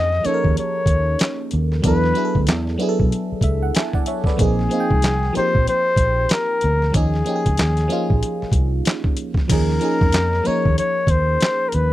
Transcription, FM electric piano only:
0.00 0.23 F3 medium
0.00 0.24 A#3 medium
0.00 0.25 C#4 medium
0.00 0.26 D#4 medium
0.00 1.86 G4 medium
0.00 1.86 G#4 medium
0.23 1.42 F3 medium
0.23 1.43 A#3 medium
0.23 1.43 C#4 medium
0.23 1.44 D#4 medium
0.28 0.34 A4 medium
0.34 1.48 A#4 medium
1.82 2.12 F#3 medium
1.82 2.13 B3 medium
1.82 2.14 D4 medium
1.82 2.14 E4 medium
1.87 2.15 A4 medium
2.14 2.74 F#3 medium
2.14 2.75 B3 medium
2.14 2.75 D4 medium
2.14 2.76 E4 medium
2.18 2.25 G#4 medium
2.25 2.80 A4 medium
2.78 3.97 F#3 medium
2.78 3.98 B3 medium
2.78 3.98 D4 medium
2.78 3.99 E4 medium
2.82 2.89 G#4 medium
2.89 4.03 A4 medium
3.44 3.61 E5 medium
3.63 3.75 F#5 medium
3.76 3.94 E5 soft
3.76 3.94 G#5 medium
3.76 4.36 A5 medium
3.94 4.07 D5 medium
3.94 4.07 F#5 medium
4.07 4.26 C#5 medium
4.07 4.25 E5 medium
4.26 4.57 B4 medium
4.26 4.56 D5 medium
4.37 4.68 F3 medium
4.37 4.68 A#3 medium
4.37 4.69 C4 medium
4.37 4.69 D#4 medium
4.42 4.70 G#4 medium
4.69 5.29 F3 medium
4.69 5.30 A#3 medium
4.69 5.31 C4 medium
4.69 5.31 D#4 medium
4.74 4.80 F4 medium
4.80 5.35 G5 medium
5.33 6.52 F3 medium
5.33 6.53 A#3 medium
5.33 6.54 C4 medium
5.33 6.54 D#4 medium
5.38 6.55 G4 medium
6.92 7.23 F3 medium
6.92 7.24 A#3 medium
6.92 7.24 C#4 medium
6.92 7.25 D#4 medium
6.97 7.25 G#4 medium
7.25 7.85 F3 medium
7.25 7.85 A#3 medium
7.25 7.86 C#4 medium
7.25 7.86 D#4 medium
7.29 7.36 G4 medium
7.36 7.90 G#4 medium
7.88 9.08 F3 medium
7.88 9.08 A#3 medium
7.88 9.09 C#4 medium
7.88 9.09 D#4 medium
7.93 9.10 F4 medium
9.48 9.78 F3 medium
9.48 9.79 A#3 medium
9.48 9.80 C#4 medium
9.48 9.80 D#4 medium
9.53 9.81 G#4 medium
9.80 10.40 F3 medium
9.80 10.41 A#3 medium
9.80 10.41 C#4 medium
9.80 10.42 D#4 medium
9.84 10.42 G#4 medium
10.43 11.63 F3 medium
10.43 11.64 A#3 medium
10.43 11.64 C#4 medium
10.43 11.65 D#4 medium
10.48 11.65 A#4 medium

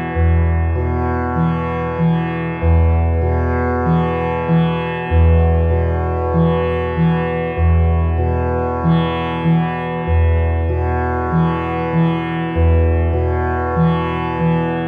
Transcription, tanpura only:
0.00 0.14 E2 soft
0.00 0.75 B2 soft
0.00 1.35 E3 soft
0.15 2.61 E2 soft
0.75 3.21 B2 soft
1.35 1.98 E3 soft
1.98 3.85 E3 soft
2.61 5.10 E2 soft
3.21 5.70 B2 soft
3.85 4.48 E3 soft
4.48 6.33 E3 soft
5.10 7.56 E2 soft
5.70 8.17 B2 soft
6.33 6.96 E3 soft
6.96 8.83 E3 soft
7.56 10.06 E2 soft
8.18 10.68 B2 soft
8.83 9.44 E3 medium
9.44 11.31 E3 soft
10.07 12.55 E2 soft
10.69 13.12 B2 soft
11.31 11.93 E3 soft
11.93 13.76 E3 soft
12.55 14.88 E2 soft
13.13 14.88 B2 medium
13.76 14.39 E3 soft
14.39 14.88 E3 soft

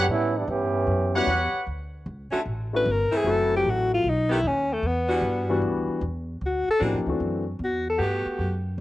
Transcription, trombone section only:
0.09 0.33 G3 medium
0.09 0.34 B3 medium
0.09 0.33 C#4 medium
0.09 0.33 E4 loud
0.36 0.47 E3 medium
0.36 0.49 G3 medium
0.36 0.47 B3 medium
0.36 0.49 D4 loud
0.48 1.54 E3 medium
0.48 1.54 B3 medium
0.48 1.54 C#4 loud
0.48 1.54 G4 medium

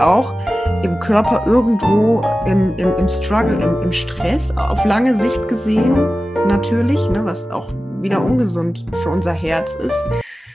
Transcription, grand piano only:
0.00 0.54 F3 medium
0.00 0.54 G3 soft
0.00 0.55 D4 medium
0.00 0.47 A#4 medium
0.00 1.02 D5 medium
0.00 0.48 G5 loud
0.47 1.21 A4 medium
0.47 1.21 A#4 medium
0.47 1.26 F5 loud
1.24 2.22 D#5 medium
1.24 2.38 G5 medium
1.24 1.84 A#5 medium
1.81 2.18 D#3 medium
1.81 2.18 G3 medium
1.81 2.18 A#3 soft
1.81 2.19 D4 medium
1.81 1.92 A5 medium
2.23 2.82 C#5 medium
2.23 3.36 D#5 medium
2.23 2.77 G#5 medium
2.83 3.56 F#4 medium
2.83 3.56 A4 medium
2.83 3.62 C#5 medium
3.40 3.57 D3 medium
3.40 3.57 F3 medium
3.40 3.57 A3 medium
3.40 3.58 C4 medium
3.61 4.74 F4 medium
3.61 4.74 A4 medium
3.61 4.14 D5 medium
4.20 4.29 F5 medium
4.59 4.77 F5 medium
4.78 5.91 D5 medium
4.78 5.18 G5 medium
5.19 5.94 F4 medium
5.19 5.95 A4 medium
5.19 5.91 C5 medium
5.76 5.92 D3 medium
5.76 5.93 F3 medium
5.76 5.93 A3 medium
5.76 5.93 C4 medium
5.96 6.34 F4 medium
5.96 6.93 A4 medium
5.96 6.35 D5 medium
6.36 6.93 D4 medium
6.36 6.93 F4 medium
6.36 6.89 A#4 medium
6.94 8.06 D4 soft
6.94 8.07 F4 soft
6.94 8.07 A4 medium
8.10 8.27 D3 medium
8.10 8.27 F3 medium
8.10 8.27 G3 medium
8.10 8.28 C4 medium
8.93 9.45 A#4 medium
9.51 9.87 C5 medium
9.89 10.06 D5 loud
10.11 10.21 A#4 medium

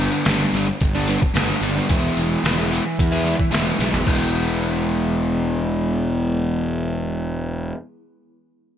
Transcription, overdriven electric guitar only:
0.00 0.26 G2 medium
0.00 0.26 D3 medium
0.00 0.27 G3 medium
0.00 0.28 B3 loud
0.00 0.28 D4 loud
0.27 0.67 G2 medium
0.27 0.54 D3 medium
0.27 0.42 G3 medium
0.27 0.42 B3 medium
0.27 0.40 D4 medium
0.41 0.55 G3 medium
0.41 0.56 B3 medium
0.41 0.56 D4 medium
0.55 0.69 D3 medium
0.55 0.68 G3 medium
0.55 0.69 B3 medium
0.55 0.68 D4 medium
0.69 muted overdriven electric guitar stroke soft
0.95 1.08 G3 medium
0.95 1.10 B3 medium
0.95 1.09 D4 medium
1.09 1.21 D3 medium
1.09 1.22 G3 medium
1.09 1.22 B3 medium
1.09 1.21 D4 medium
1.22 muted overdriven electric guitar stroke soft
1.35 1.88 G2 medium
1.35 1.60 D3 medium
1.35 1.61 G3 medium
1.35 1.63 B3 loud
1.35 1.62 D4 loud
1.61 1.87 D3 medium
1.61 1.76 G3 medium
1.61 1.76 B3 medium
1.61 1.74 D4 medium
1.75 1.89 G3 medium
1.75 1.91 B3 medium
1.75 1.88 D4 medium
1.90 2.43 E3 medium
1.90 2.43 G#3 medium
1.90 2.44 B3 medium
1.90 2.44 E4 medium
2.44 2.69 E3 medium
2.44 2.59 G#3 medium
2.44 2.57 B3 medium
2.44 2.56 E4 medium
2.58 2.70 G#3 medium
2.58 2.70 B3 medium
2.58 2.71 E4 medium
2.71 3.12 E3 medium
2.71 2.85 G#3 medium
2.71 2.85 B3 medium
2.71 2.84 E4 medium
2.85 muted overdriven electric guitar stroke soft
3.12 3.24 G#3 soft
3.12 3.25 B3 medium
3.12 3.25 E4 medium
3.24 3.50 E3 medium
3.24 3.37 G#3 medium
3.24 3.37 B3 medium
3.24 3.36 E4 medium
3.38 muted overdriven electric guitar stroke soft
3.51 3.77 E3 medium
3.51 3.78 G#3 medium
3.51 3.78 B3 medium
3.51 3.79 E4 medium
3.78 4.03 E3 medium
3.78 3.93 G#3 medium
3.78 3.92 B3 medium
3.78 3.91 E4 medium
3.92 4.05 G#3 medium
3.92 4.05 B3 medium
3.92 4.05 E4 medium
4.04 7.73 E3 medium
4.04 7.75 G#3 medium
4.04 7.76 B3 medium
4.08 7.77 E4 medium

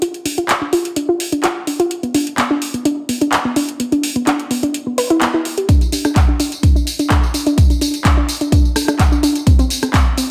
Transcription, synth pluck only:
0.02 0.08 F4 loud
0.25 0.34 D4 medium
0.38 0.43 F4 loud
0.61 0.70 D4 medium
0.73 0.79 F4 loud
0.96 1.05 D4 medium
1.09 1.14 F4 loud
1.32 1.40 D4 medium
1.44 1.50 F4 loud
1.67 1.76 D4 medium
1.80 1.85 F4 loud
2.03 2.11 B3 medium
2.14 2.20 D4 loud
2.38 2.47 B3 medium
2.51 2.56 D4 loud
2.74 2.82 B3 medium
2.85 2.91 D4 loud
3.09 3.18 B3 medium
3.21 3.27 D4 loud
3.45 3.53 B3 medium
3.56 3.62 D4 loud
3.80 3.89 B3 medium
3.92 3.98 D4 loud
4.16 4.24 B3 medium
4.27 4.33 D4 loud
4.51 4.60 B3 medium
4.63 4.68 D4 loud
4.87 4.95 B3 medium
4.98 5.07 B4 loud
5.10 5.18 E4 loud
5.22 5.28 B3 medium
5.34 5.39 E4 medium
5.58 5.63 G4 medium
5.69 5.75 D4 loud
5.92 6.01 D4 medium
6.05 6.10 D4 loud
6.28 6.37 D4 medium
6.40 6.46 D4 loud
6.63 6.72 D4 medium
6.76 6.81 D4 medium
6.99 7.07 D4 medium
7.11 7.17 D4 loud
7.34 7.43 D4 medium
7.47 7.52 D4 loud
7.70 7.78 D4 medium
7.81 7.87 D4 medium
8.05 8.14 D4 medium
8.17 8.23 D4 loud
8.41 8.49 D4 medium
8.52 8.58 D4 loud
8.76 8.85 D4 medium
8.88 8.94 D4 loud
9.12 9.20 D4 medium
9.23 9.29 D4 loud
9.47 9.56 C4 medium
9.59 9.65 C4 loud
9.83 9.91 C4 medium
9.94 10.00 C4 loud
10.18 10.27 C4 medium

